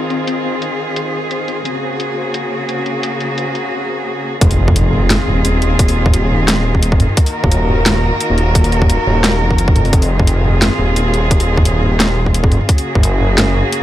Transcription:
0.00 1.61 D#3 medium
0.00 1.63 C4 medium
0.00 3.72 C4 medium
0.00 1.63 F4 medium
0.00 4.37 G#4 medium
0.00 3.72 C5 medium
0.10 closed hi-hat soft
0.27 closed hi-hat medium
0.62 closed hi-hat medium
0.96 closed hi-hat medium
1.31 closed hi-hat medium
1.48 closed hi-hat soft
1.65 4.39 C#3 medium
1.65 4.39 A#3 medium
1.65 4.39 F#4 medium
1.65 closed hi-hat medium
2.00 closed hi-hat medium
2.34 closed hi-hat medium
2.69 closed hi-hat medium
2.86 closed hi-hat soft
3.03 closed hi-hat medium
3.20 closed hi-hat soft
3.38 closed hi-hat medium
3.55 closed hi-hat soft
4.41 5.18 F1 loud
4.41 12.65 D#3 medium
4.41 7.15 C4 medium
4.41 7.15 F4 medium
4.41 7.15 G#4 medium
4.41 kick loud
4.41 closed hi-hat medium
4.41 impact medium
4.51 open hi-hat medium
4.68 kick loud
4.68 mid tom medium
4.76 closed hi-hat medium
4.93 mid tom medium
5.10 snare loud
5.10 closed hi-hat medium
5.10 mid tom medium
5.28 6.93 D#1 loud
5.28 mid tom soft
5.45 closed hi-hat medium
5.62 closed hi-hat soft
5.79 kick loud
5.79 closed hi-hat medium
5.88 open hi-hat medium
6.06 kick loud
6.06 mid tom medium
6.14 closed hi-hat medium
6.31 mid tom medium
6.48 snare loud
6.48 closed hi-hat medium
6.75 kick medium
6.83 closed hi-hat medium
6.92 7.08 F1 loud
6.92 kick loud
7.00 closed hi-hat soft
7.00 mid tom medium
7.09 mid tom medium
7.17 9.90 A#3 medium
7.17 9.90 F#4 medium
7.17 9.90 A#4 medium
7.17 kick loud
7.17 closed hi-hat medium
7.26 open hi-hat medium
7.44 7.85 D#1 medium
7.44 kick loud
7.44 mid tom medium
7.52 closed hi-hat medium
7.69 mid tom medium
7.86 8.12 D#1 medium
7.86 snare loud
7.86 closed hi-hat medium
7.86 mid tom medium
8.03 mid tom soft
8.08 mid tom soft
8.12 mid tom soft
8.16 mid tom soft
8.20 closed hi-hat medium
8.30 8.98 D#1 loud
8.38 closed hi-hat soft
8.55 kick loud
8.55 closed hi-hat medium
8.64 open hi-hat medium
8.72 closed hi-hat soft
8.82 kick loud
8.82 mid tom medium
8.90 closed hi-hat medium
9.07 9.43 D#1 loud
9.07 mid tom medium
9.24 snare loud
9.24 closed hi-hat medium
9.41 9.92 F1 medium
9.51 kick medium
9.58 closed hi-hat medium
9.68 kick loud
9.76 closed hi-hat soft
9.76 mid tom medium
9.85 mid tom soft
9.85 open hi-hat soft
9.93 10.70 F1 loud
9.93 12.66 C4 medium
9.93 12.66 F4 medium
9.93 12.66 G#4 medium
9.93 kick loud
9.93 closed hi-hat medium
10.02 open hi-hat medium
10.19 kick loud
10.19 mid tom medium
10.27 closed hi-hat medium
10.45 mid tom medium
10.62 snare loud
10.62 closed hi-hat medium
10.62 mid tom medium
10.79 12.45 D#1 loud
10.79 mid tom soft
10.96 closed hi-hat medium
11.14 closed hi-hat soft
11.31 kick loud
11.31 closed hi-hat medium
11.40 open hi-hat medium
11.57 kick loud
11.57 mid tom medium
11.65 closed hi-hat medium
11.83 mid tom medium
12.00 snare loud
12.00 closed hi-hat medium
12.26 kick medium
12.34 closed hi-hat medium
12.44 12.59 F1 loud
12.44 kick loud
12.52 closed hi-hat soft
12.52 mid tom medium
12.61 mid tom medium
12.69 13.82 C#3 medium
12.69 13.82 A#3 medium
12.69 13.82 F#4 medium
12.69 13.82 G#4 medium
12.69 kick loud
12.69 closed hi-hat medium
12.78 open hi-hat medium
12.95 13.37 F#1 loud
12.95 kick loud
12.95 mid tom medium
13.03 closed hi-hat medium
13.21 mid tom medium
13.38 13.63 F#1 medium
13.38 snare loud
13.38 closed hi-hat medium
13.38 mid tom medium
13.55 mid tom soft
13.72 closed hi-hat medium

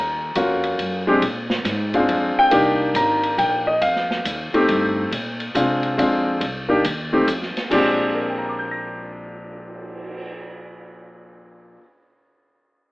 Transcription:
0.00 0.34 D#2 medium
0.00 1.44 A#5 medium
0.35 0.78 F2 medium
0.35 1.02 A#3 medium
0.35 1.02 C#4 soft
0.35 1.02 F4 medium
0.35 1.02 F#4 medium
0.35 kick soft
0.35 hi-hat pedal medium
0.35 ride medium
0.64 ride soft
0.79 1.21 F#2 medium
0.79 kick soft
0.79 ride medium
1.07 1.21 G#3 medium
1.07 1.21 C4 medium
1.07 1.21 D4 medium
1.07 1.21 G4 medium
1.22 1.64 A#2 medium
1.22 kick soft
1.22 ride medium
1.50 snare medium
1.65 2.07 G#2 medium
1.65 kick soft
1.65 snare soft
1.65 hi-hat pedal soft
1.65 ride medium
1.94 2.49 G#3 medium
1.94 2.49 C4 medium
1.94 2.49 D4 medium
1.94 2.50 F4 medium
1.94 kick medium
1.94 ride soft
2.09 2.35 F2 medium
2.09 kick soft
2.09 ride medium
2.36 2.92 G5 loud
2.36 muted upright bass stroke soft
2.51 2.93 C2 medium
2.51 3.72 A#3 medium
2.51 3.72 D4 medium
2.51 3.73 D#4 medium
2.51 3.73 G4 medium
2.51 kick soft
2.51 ride medium
2.94 3.37 G#1 medium
2.94 3.36 A#5 medium
2.94 kick soft
2.94 hi-hat pedal medium
2.94 ride medium
3.23 ride soft
3.38 3.80 A#1 medium
3.38 3.67 G5 medium
3.38 kick soft
3.38 ride medium
3.67 3.81 D#5 medium
3.81 4.24 F2 medium
3.81 7.23 F5 medium
3.81 kick soft
3.81 ride medium
3.96 snare soft
4.11 snare medium
4.25 4.51 D#2 medium
4.25 kick soft
4.25 hi-hat pedal medium
4.25 ride medium
4.53 5.09 A3 medium
4.53 5.09 C4 medium
4.53 5.09 D#4 medium
4.53 5.09 G4 medium
4.53 muted upright bass stroke soft
4.53 ride soft
4.68 5.10 G2 loud
4.68 kick soft
4.68 ride medium
5.11 5.53 A#2 medium
5.11 kick soft
5.11 ride medium
5.40 ride soft
5.55 5.97 C3 medium
5.55 5.96 G#3 medium
5.55 5.96 C4 medium
5.55 5.97 D4 medium
5.55 5.97 F4 medium
5.55 kick soft
5.55 hi-hat pedal medium
5.55 ride medium
5.83 ride soft
5.98 6.40 F2 medium
5.98 6.41 G#3 medium
5.98 6.41 C4 medium
5.98 6.41 D4 medium
5.98 6.42 F4 medium
5.98 kick soft
5.98 ride medium
6.41 6.83 C2 medium
6.41 kick soft
6.41 ride medium
6.69 6.82 A#3 medium
6.69 6.83 D4 medium
6.69 6.83 D#4 medium
6.69 6.83 G4 medium
6.84 7.26 D#2 medium
6.84 kick soft
6.84 hi-hat pedal medium
6.84 ride medium
7.13 7.26 A3 medium
7.13 7.26 C4 medium
7.13 7.26 D#4 medium
7.13 7.26 G4 medium
7.27 7.53 F2 medium
7.27 kick soft
7.27 hi-hat pedal medium
7.27 ride medium
7.42 snare soft
7.56 muted upright bass stroke soft
7.56 snare soft
7.56 ride soft
7.70 11.76 A#1 medium
7.70 11.79 A#2 medium
7.70 11.80 G#3 medium
7.70 11.80 C4 medium
7.70 11.80 D4 medium
7.70 11.81 G4 medium
7.70 8.20 D5 medium
7.70 kick medium
7.70 crash medium
8.00 cymbal swell soft
8.14 11.76 A#4 soft
8.21 11.79 D5 soft
8.30 11.84 G5 soft
8.39 11.88 A#5 soft
8.49 11.93 D6 soft
8.59 11.98 G6 soft
8.71 12.04 A#6 soft

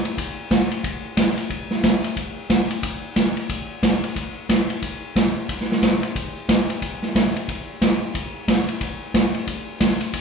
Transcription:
0.05 ride medium
0.18 kick soft
0.18 ride medium
0.51 kick soft
0.51 snare medium
0.51 hi-hat pedal medium
0.51 ride medium
0.71 ride medium
0.84 kick soft
0.84 ride medium
1.17 kick soft
1.17 snare medium
1.17 hi-hat pedal medium
1.17 ride medium
1.37 ride soft
1.50 kick soft
1.50 ride medium
1.71 snare soft
1.83 kick soft
1.83 snare medium
1.83 hi-hat pedal medium
1.83 ride medium
2.04 ride medium
2.17 kick soft
2.17 ride medium
2.50 kick soft
2.50 snare medium
2.50 hi-hat pedal medium
2.50 ride medium
2.71 ride medium
2.83 kick soft
2.83 ride medium
3.16 kick soft
3.16 snare medium
3.16 hi-hat pedal medium
3.16 ride medium
3.37 ride medium
3.49 kick soft
3.49 ride medium
3.83 kick soft
3.83 snare medium
3.83 hi-hat pedal medium
3.83 ride medium
4.04 ride medium
4.16 kick soft
4.16 ride medium
4.49 kick soft
4.49 snare medium
4.49 hi-hat pedal medium
4.49 ride medium
4.70 ride medium
4.82 kick soft
4.82 ride medium
5.16 kick soft
5.16 snare medium
5.16 hi-hat pedal medium
5.16 ride medium
5.49 kick soft
5.49 ride medium
5.61 snare soft
5.72 snare soft
5.82 kick soft
5.82 snare medium
5.82 hi-hat pedal medium
5.82 ride medium
6.03 ride medium
6.15 kick soft
6.15 ride medium
6.49 kick soft
6.49 snare medium
6.49 hi-hat pedal medium
6.49 ride medium
6.70 ride medium
6.82 kick soft
6.82 ride medium
7.02 snare soft
7.15 kick soft
7.15 snare medium
7.15 hi-hat pedal medium
7.15 ride medium
7.36 ride medium
7.48 kick soft
7.48 ride medium
7.81 kick soft
7.81 snare medium
7.81 hi-hat pedal medium
7.81 ride medium
8.15 kick soft
8.15 ride medium
8.48 kick soft
8.48 snare medium
8.48 hi-hat pedal medium
8.48 ride medium
8.68 ride medium
8.81 kick soft
8.81 ride medium
9.14 kick soft
9.14 snare medium
9.14 hi-hat pedal medium
9.14 ride medium
9.35 ride medium
9.47 kick soft
9.47 ride medium
9.80 kick soft
9.80 snare medium
9.80 hi-hat pedal medium
9.80 ride medium
10.01 ride medium
10.13 kick soft
10.13 ride medium

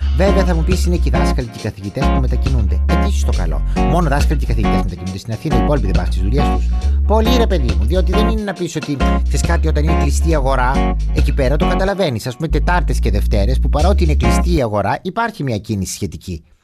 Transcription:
0.00 0.25 C#2 medium
0.26 0.69 B1 medium
0.26 0.42 F3 medium
0.26 0.42 G#3 medium
0.26 0.43 C#4 medium
0.26 0.43 F4 medium
0.26 closed hi-hat medium
0.53 closed hi-hat soft
0.71 0.95 C#2 medium
0.71 kick medium
0.71 cross-stick loud
0.71 closed hi-hat medium
0.97 1.14 B1 medium
0.97 closed hi-hat soft
1.14 1.39 A#1 medium
1.14 1.29 F3 medium
1.14 1.30 G#3 medium
1.14 1.30 C#4 medium
1.14 1.30 F4 medium
1.14 closed hi-hat medium
1.40 closed hi-hat soft
1.58 closed hi-hat medium
1.84 closed hi-hat medium
2.01 2.43 B1 loud
2.01 2.16 F3 medium
2.01 2.17 G#3 medium
2.01 2.17 C#4 medium
2.01 2.17 F4 loud
2.01 cross-stick medium
2.01 closed hi-hat medium
2.27 closed hi-hat soft
2.46 3.35 C#2 medium
2.46 kick medium
2.46 cross-stick medium
2.46 closed hi-hat medium
2.89 3.04 F3 medium
2.89 3.04 G#3 medium
2.89 3.05 C#4 medium
2.89 3.05 F4 medium
2.89 closed hi-hat medium
3.33 3.74 F#1 medium
3.33 closed hi-hat loud
3.76 4.18 G#1 loud
3.76 3.91 F#3 medium
3.76 3.92 A#3 medium
3.76 3.92 C#4 medium
3.76 3.92 F#4 medium
3.76 closed hi-hat medium
4.01 closed hi-hat soft
4.20 4.44 A#1 medium
4.20 kick loud
4.20 cross-stick medium
4.20 closed hi-hat medium
4.46 4.63 G#1 medium
4.46 closed hi-hat medium
4.63 4.88 F#1 loud
4.63 4.79 F#3 medium
4.63 4.79 A#3 medium
4.63 4.79 C#4 medium
4.63 4.79 F#4 loud
4.63 closed hi-hat medium
4.89 closed hi-hat medium
5.06 closed hi-hat medium
5.32 closed hi-hat medium
5.51 5.97 G#1 loud
5.51 5.66 F#3 medium
5.51 5.66 A#3 medium
5.51 5.67 C#4 medium
5.51 5.67 F#4 medium
5.51 closed hi-hat medium
5.76 muted clean electric guitar stroke soft
5.76 closed hi-hat soft
5.94 6.78 A#1 medium
5.94 kick medium
5.94 cross-stick medium
5.94 closed hi-hat medium
6.38 6.53 F#3 medium
6.38 6.54 A#3 medium
6.38 6.54 C#4 medium
6.38 6.54 F#4 medium
6.38 open hi-hat medium
6.81 7.23 C#2 medium
6.81 closed hi-hat medium
7.25 7.66 B1 medium
7.25 7.40 F3 medium
7.25 7.41 G#3 medium
7.25 7.41 C#4 medium
7.25 7.41 F4 medium
7.25 closed hi-hat medium
7.50 closed hi-hat soft
7.68 7.93 C#2 medium
7.68 kick loud
7.68 cross-stick medium
7.68 closed hi-hat medium
7.95 8.11 B1 medium
7.95 closed hi-hat medium
8.12 8.36 A#1 medium
8.12 8.28 F3 loud
8.12 8.28 G#3 medium
8.12 8.28 C#4 medium
8.12 8.28 F4 loud
8.12 closed hi-hat medium
8.38 closed hi-hat medium
8.56 closed hi-hat medium
8.81 cross-stick medium
8.81 closed hi-hat medium
9.00 9.41 B1 loud
9.00 9.15 F3 medium
9.00 9.15 G#3 medium
9.00 9.15 C#4 medium
9.00 9.16 F4 loud
9.00 cross-stick medium
9.00 closed hi-hat medium
9.26 closed hi-hat soft
9.44 10.33 C#2 medium
9.44 kick medium
9.44 cross-stick loud
9.44 closed hi-hat loud
9.87 10.02 F3 medium
9.87 10.03 G#3 medium
9.87 10.03 C#4 medium
9.87 10.03 F4 medium
9.87 open hi-hat medium
10.31 10.72 F#1 medium
10.31 closed hi-hat loud
10.74 11.15 G#1 loud
10.74 10.89 F#3 medium
10.74 10.90 A#3 medium
10.74 10.90 C#4 medium
10.74 10.90 F#4 medium
10.74 closed hi-hat medium
11.00 closed hi-hat soft
11.17 11.42 A#1 medium
11.17 kick loud
11.17 cross-stick medium
11.17 closed hi-hat medium
11.44 11.61 G#1 medium
11.44 closed hi-hat soft
11.61 11.86 F#1 loud
11.61 11.76 F#3 medium
11.61 11.77 A#3 medium
11.61 11.77 C#4 medium
11.61 11.77 F#4 medium
11.61 closed hi-hat medium
11.86 closed hi-hat medium
12.49 12.94 G#1 medium
12.93 13.75 A#1 medium
13.79 14.20 C#2 loud
13.79 closed hi-hat loud
14.05 closed hi-hat medium
14.23 14.57 B1 loud
14.23 14.38 F3 medium
14.23 14.38 G#3 loud
14.23 14.39 C#4 medium
14.23 14.39 F4 loud
14.23 closed hi-hat medium
14.48 closed hi-hat medium

